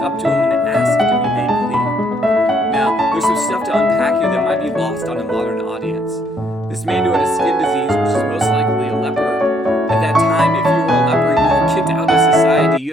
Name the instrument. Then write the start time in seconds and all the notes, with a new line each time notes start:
grand piano
Already playing: A5
0.01 C#4
0.13 A3
0.25 C#3 E5
0.39 E4
0.51 C#4
0.63 A3
0.74 B2 E5
0.87 D4
1.00 G#3 F#5
1.12 B3
1.24 B2 G#5
1.37 D4
1.48 G#3 A5
1.62 B3
1.74 B2 B5
1.85 D4
1.98 G#3
2.11 B3
2.23 A3 E5
2.36 E4
2.49 C#4 F#5
2.61 A3
2.74 A3 G#5
2.86 E4 B5
2.99 C#4 A5
3.12 A3 C#6
3.23 A3 B5
3.36 D4
3.48 B3
3.62 D4 G#5
3.73 G#3 E5
3.87 E4
3.99 B3
4.11 E4
4.23 F#3 D5
4.37 F#4 E5
4.50 D4 C#5
4.62 A3 D5
4.75 E3 C#5
4.89 G#4
5.02 E4 B4
5.15 B3 C#5
5.29 A3 E4 A4 B4
5.82 E3 A4
6.37 A2
6.88 F#2 A4 F#5
7.14 C#4 F#4 A4 C#5 A5
7.39 C#4 F#4 A4 B4 G#5
7.63 C#4 F#4 A4 F#5
7.89 G#2 G#4 F5
8.15 B3 C#4 F4 G#4 C#5
8.41 A2 A4 F#5
8.67 A3 C#4 F#4
8.92 A3 C#4 F#4
9.16 A3 C#4 F#4 D5
9.41 A3 C#4 F#4 C#5
9.65 A3 C#4 E4 F#4 C#5
9.89 A2 C#5 A5
10.15 E3 C#4 E4 E5 C#6
10.39 E3 C#4 E4 D5 B5
10.65 E3 C#4 E4 C#5 A5
10.88 B2 B4 G#5
11.13 E3 D4 E4 G#4 E5
11.37 C#2 A5
11.44 G#5
11.49 C#5 A5
11.61 E3 C#4 E4
11.85 E3 C#4 E4
12.08 E3 C#4 E4 A4 F#5
12.33 E3 C#4 E4 A4 E5
12.57 E3 C#4 E4 G#4 E5